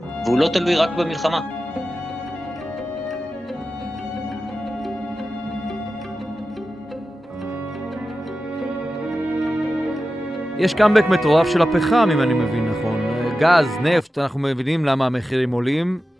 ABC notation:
X:1
M:4/4
L:1/16
Q:1/4=69
K:F#
V:1 name="Violin"
e3 f g3 e f3 e d3 c | f4 e8- e2 z2 | z8 A4 c4 | d4 B4 F4 G2 A2 |]
V:2 name="Viola"
C16 | C12- C3 z | A16 | B16 |]
V:3 name="Cello"
G,8 A,8 | G,12- G,3 z | C3 B, C4 D4 C4 | F3 E D4 C4 B,4 |]
V:4 name="Grand piano"
C,, G,, C D C G C G, F,, C, C D C F C A, | C,, G,, C D C G C G, C,, G,, C D C G C G, | F,, C, A, C F C A, C, F,, A, C, C F C A, C, | D,, D, B, D F D B, D, D,, B, D, D F D B, D, |]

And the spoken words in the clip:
והוא לא תלוי רק במלחמה. יש קאמבק מטורף של הפחם, אם אני מבין נכון. גז, נפט, אנחנו מבינים למה המחירים עולים,